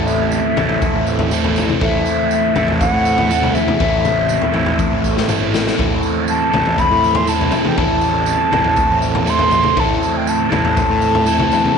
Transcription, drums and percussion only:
0.08 tambourine medium
0.32 tambourine medium
0.57 floor tom medium
0.57 mid tom medium
0.57 tambourine soft
0.69 floor tom medium
0.82 kick medium
0.82 floor tom medium
0.82 tambourine medium
1.07 tambourine medium
1.19 floor tom medium
1.31 tambourine medium
1.44 floor tom medium
1.56 floor tom medium
1.56 tambourine medium
1.70 mid tom medium
1.81 kick medium
1.81 floor tom medium
2.06 tambourine medium
2.31 tambourine medium
2.56 floor tom medium
2.56 mid tom medium
2.56 tambourine soft
2.68 floor tom medium
2.81 kick medium
2.81 floor tom medium
2.81 tambourine medium
3.05 tambourine medium
3.18 floor tom medium
3.31 tambourine medium
3.43 floor tom medium
3.55 floor tom medium
3.55 tambourine medium
3.68 mid tom medium
3.80 kick medium
3.80 floor tom medium
4.05 mid tom medium
4.05 tambourine medium
4.29 tambourine medium
4.42 floor tom medium
4.54 floor tom medium
4.66 floor tom medium
4.78 kick medium
4.78 high tom medium
4.78 tambourine medium
5.04 kick medium
5.04 tambourine medium
5.17 snare medium
5.29 mid tom medium
5.29 tambourine medium
5.54 snare medium
5.54 tambourine medium
5.67 snare medium
5.79 kick medium
5.79 floor tom medium
6.03 tambourine medium
6.28 tambourine medium
6.54 floor tom medium
6.54 mid tom medium
6.54 tambourine soft
6.66 floor tom medium
6.78 kick medium
6.78 floor tom medium
6.78 tambourine medium
7.04 tambourine medium
7.15 floor tom medium
7.27 tambourine medium
7.41 floor tom medium
7.51 floor tom medium
7.51 tambourine medium
7.65 mid tom medium
7.78 kick loud
7.78 floor tom medium
8.01 tambourine medium
8.26 tambourine medium
8.52 floor tom medium
8.52 mid tom medium
8.52 tambourine soft
8.64 floor tom medium
8.76 kick medium
8.76 floor tom medium
8.76 tambourine medium
9.02 tambourine medium
9.15 floor tom medium
9.27 tambourine medium
9.39 floor tom medium
9.51 floor tom medium
9.51 tambourine medium
9.64 mid tom medium
9.77 kick loud
9.77 floor tom medium
10.03 tambourine medium
10.27 tambourine medium
10.52 floor tom medium
10.52 mid tom medium
10.52 tambourine soft
10.65 floor tom medium
10.77 kick medium
10.77 floor tom medium
10.77 tambourine medium
11.02 tambourine medium
11.15 floor tom medium
11.26 tambourine medium
11.40 floor tom medium
11.52 floor tom medium
11.52 tambourine medium
11.65 mid tom medium

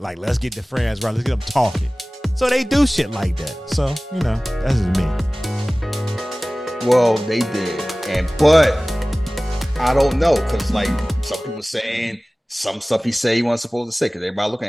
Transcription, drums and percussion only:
0.28 kick loud
0.28 closed hi-hat medium
0.41 closed hi-hat soft
0.52 closed hi-hat medium
0.52 open hi-hat loud
0.77 kick loud
0.77 snare loud
0.77 closed hi-hat medium
1.01 closed hi-hat medium
1.01 open hi-hat loud
1.26 kick loud
1.26 closed hi-hat medium
1.40 snare soft
1.51 open hi-hat loud
1.51 open hi-hat medium
1.64 snare medium
1.74 kick loud
1.74 snare loud
1.74 closed hi-hat medium
2.00 closed hi-hat medium
2.00 open hi-hat loud
2.13 closed hi-hat soft
2.24 kick loud
2.24 closed hi-hat medium
2.49 closed hi-hat medium
2.49 open hi-hat loud
2.73 kick loud
2.73 snare loud
2.73 closed hi-hat medium
2.98 closed hi-hat medium
2.98 open hi-hat loud
3.12 snare soft
3.23 kick loud
3.23 closed hi-hat loud
3.36 snare soft
3.47 closed hi-hat medium
3.47 open hi-hat loud
3.72 kick loud
3.72 snare loud
3.72 closed hi-hat medium
3.86 snare soft
3.96 closed hi-hat medium
3.96 open hi-hat loud
4.21 kick loud
4.21 closed hi-hat medium
4.34 closed hi-hat soft
4.45 closed hi-hat medium
4.45 open hi-hat loud
4.70 kick loud
4.70 snare loud
4.70 closed hi-hat medium
4.95 closed hi-hat medium
4.95 open hi-hat loud
5.19 kick loud
5.19 closed hi-hat medium
5.32 snare medium
5.43 open hi-hat medium
5.43 open hi-hat loud
5.57 snare soft
5.68 kick loud
5.68 snare loud
5.68 closed hi-hat medium
5.93 snare loud
5.93 closed hi-hat medium
5.93 open hi-hat loud
6.07 snare loud
6.07 closed hi-hat medium
6.18 snare loud
6.18 closed hi-hat medium
6.31 snare loud
6.31 closed hi-hat medium
6.42 snare loud
6.42 closed hi-hat medium
6.42 open hi-hat loud
6.67 closed hi-hat medium
6.80 snare loud
6.80 closed hi-hat medium
6.92 open hi-hat loud
7.05 closed hi-hat medium
7.16 snare medium
7.16 closed hi-hat medium
7.40 closed hi-hat medium
7.40 open hi-hat loud
7.54 snare medium
7.54 closed hi-hat medium
7.65 snare medium
7.65 closed hi-hat medium
7.78 snare medium
7.78 closed hi-hat medium
7.90 clap medium
7.90 closed hi-hat medium
7.90 open hi-hat loud
8.04 clap loud
8.14 kick loud
8.14 closed hi-hat medium
8.28 closed hi-hat soft
8.39 closed hi-hat medium
8.39 open hi-hat loud
8.53 closed hi-hat soft
8.63 kick loud
8.63 snare loud
8.63 clap loud
8.63 closed hi-hat medium
8.88 closed hi-hat medium
8.88 open hi-hat loud
9.02 cross-stick medium
9.02 closed hi-hat soft
9.13 kick loud
9.13 closed hi-hat medium
9.27 snare soft
9.27 closed hi-hat medium
9.37 cross-stick medium
9.37 open hi-hat medium
9.37 open hi-hat loud
9.51 snare medium
9.62 kick loud
9.62 snare loud
9.62 clap loud
9.62 closed hi-hat medium
9.76 closed hi-hat soft
9.87 closed hi-hat medium
9.87 open hi-hat loud
10.00 closed hi-hat medium
10.00 closed hi-hat soft
10.11 kick loud
10.11 closed hi-hat medium
10.25 closed hi-hat soft
10.36 closed hi-hat medium
10.36 open hi-hat loud
10.49 closed hi-hat soft
10.60 kick loud
10.60 snare loud
10.60 clap loud
10.60 closed hi-hat medium
10.85 closed hi-hat medium
10.85 open hi-hat loud
10.99 cross-stick medium
10.99 snare soft
10.99 closed hi-hat soft
11.10 kick loud
11.10 closed hi-hat medium
11.23 snare soft
11.23 closed hi-hat medium
11.34 closed hi-hat medium
11.34 open hi-hat loud

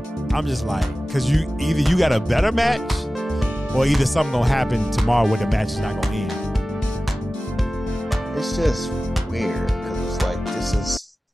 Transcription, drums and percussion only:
0.04 closed hi-hat loud
0.17 closed hi-hat medium
0.29 kick loud
0.29 closed hi-hat medium
0.42 closed hi-hat soft
0.55 closed hi-hat loud
0.69 closed hi-hat medium
0.81 kick loud
0.81 clap loud
0.81 closed hi-hat medium
0.95 closed hi-hat soft
1.08 closed hi-hat medium
1.21 closed hi-hat medium
1.34 kick loud
1.34 closed hi-hat medium
1.48 closed hi-hat soft
1.61 closed hi-hat loud
1.74 closed hi-hat medium
1.86 kick loud
1.86 clap loud
1.86 closed hi-hat medium
1.99 closed hi-hat soft
2.12 clap medium
2.12 closed hi-hat medium
2.25 closed hi-hat medium
2.38 kick loud
2.38 closed hi-hat medium
2.51 closed hi-hat soft
2.65 closed hi-hat medium
2.77 closed hi-hat medium
2.90 kick loud
2.90 clap loud
2.90 closed hi-hat medium
3.03 closed hi-hat soft
3.16 closed hi-hat loud
3.29 closed hi-hat medium
3.42 kick loud
3.42 closed hi-hat medium
3.42 crash loud
3.56 closed hi-hat soft
3.69 open hi-hat loud
3.82 closed hi-hat medium
3.95 kick loud
3.95 clap loud
3.95 closed hi-hat medium
4.08 closed hi-hat soft
4.21 open hi-hat loud
4.34 closed hi-hat medium
4.47 kick loud
4.47 closed hi-hat medium
4.60 closed hi-hat soft
4.74 open hi-hat loud
4.86 closed hi-hat medium
4.99 kick loud
4.99 clap loud
4.99 closed hi-hat medium
5.13 closed hi-hat soft
5.25 open hi-hat loud
5.38 closed hi-hat medium
5.51 kick loud
5.51 closed hi-hat medium
5.65 closed hi-hat soft
5.77 open hi-hat loud
5.91 closed hi-hat medium
6.03 kick loud
6.03 clap loud
6.03 closed hi-hat medium
6.17 closed hi-hat soft
6.30 clap medium
6.30 open hi-hat loud
6.43 closed hi-hat medium
6.55 kick loud
6.55 closed hi-hat medium
6.69 closed hi-hat soft
6.82 kick medium
6.82 open hi-hat loud
6.94 closed hi-hat medium
7.08 kick loud
7.08 clap loud
7.08 closed hi-hat medium
7.21 closed hi-hat soft
7.34 open hi-hat loud
7.47 closed hi-hat medium
7.59 kick loud
7.59 closed hi-hat medium
7.73 closed hi-hat soft
7.86 open hi-hat loud
7.99 closed hi-hat medium
8.12 kick loud
8.12 clap loud
8.12 closed hi-hat medium
8.26 closed hi-hat soft
8.39 open hi-hat loud
8.52 closed hi-hat medium
8.65 kick loud
8.65 closed hi-hat medium
8.78 closed hi-hat soft
8.91 open hi-hat loud
9.03 closed hi-hat medium
9.16 kick loud
9.16 clap loud
9.16 closed hi-hat medium
9.29 closed hi-hat soft
9.43 open hi-hat loud
9.55 closed hi-hat medium
9.69 kick loud
9.69 closed hi-hat medium
9.82 closed hi-hat soft
9.94 open hi-hat loud
10.08 closed hi-hat medium
10.21 kick loud
10.21 clap loud
10.21 closed hi-hat medium
10.33 closed hi-hat soft
10.47 clap medium
10.47 open hi-hat loud
10.60 closed hi-hat medium
10.73 kick loud
10.73 closed hi-hat medium
10.85 closed hi-hat soft

